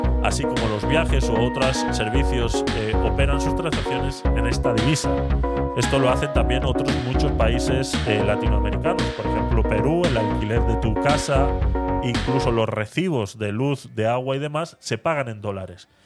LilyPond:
<<
  \new Staff \with { instrumentName = "Synth keys" } { \time 4/4 \key ces \lydian \tempo 4 = 114 << { r2 r8 ais''8 aes''8 fis''8 | r1 | r2. aes''8 ees''8 | r1 |
r1 | r1 | } \\ { <b dis' ais'>8 r16 <b dis' ais'>8 r16 <b dis' ais'>8 r16 <b dis' ais'>8 r8 <b dis' ais'>8 r16 | <des' ges' bes'>8 r16 <des' ges' aes'>8 r16 <des' ges' bes'>8 r16 <des' ges' bes'>8 r8 <des' ges' bes'>8 r16 | <des' f' ces''>8 r16 <des' f' ces''>8 r16 <des' f' ces''>8 r16 <des' f' ces''>8 r8 <des' f' ces''>8 r16 | <des' ees' ges'>8 r16 <des' ees' ges'>8 r16 <des' ees' ges'>8 r16 <des' ees' ges'>8 r8 <des' ees' ges'>16 <b dis' ais'>8~ |
<b dis' ais'>8 r16 <b dis' ais'>8 r16 <b dis' ais'>8 r16 <b dis' ais'>8 r8 <b dis' ais'>8 r16 | <des' ges' bes'>8 r16 <des' ges' bes'>8 r16 <des' ges' bes'>8 r16 <des' ges' bes'>8 r8 <des' ges' bes'>8 r16 | } >> }
  \new Staff \with { instrumentName = "FM bass" } { \clef bass \time 4/4 \key ces \lydian b,,16 r16 b,,16 r16 b,,16 r16 b,,16 b,,16 b,,16 r16 b,,16 r16 b,,16 r16 b,,16 r16 | ges,,16 r16 ges,,16 r16 ges,,16 r16 ges,,16 ges,,16 ges,,16 r16 ges,,16 r16 ges,,16 r16 ges,,16 r16 | des,16 r16 des,16 r16 des,16 r16 des,16 des,16 des,16 r16 des,16 r16 des,16 r16 des,16 r16 | ees,16 r16 ees,16 r16 ees,16 r16 ees,16 ees,16 ees,16 r16 ees,16 r16 ees,16 r16 b,,16 r16 |
b,,16 r16 b,,16 r16 b,,16 r16 b,,16 b,,16 b,,16 r16 b,,16 r16 b,,16 r16 b,,16 r16 | ges,,16 r16 ges,,16 r16 ges,,16 r16 ges,,16 ges,,16 ges,,16 r16 ges,,16 r16 ges,,16 r16 ges,,16 r16 | }
  \new DrumStaff \with { instrumentName = "Drums" } \drummode { \time 4/4 bd4 sn4 bd4 sn4 | bd4 sn8 bd8 bd4 sn4 | bd4 sn4 bd4 sn4 | bd4 sn8 bd8 bd4 sn4 |
bd4 sn4 bd4 sn4 | bd4 sn8 bd8 bd4 sn4 | }
>>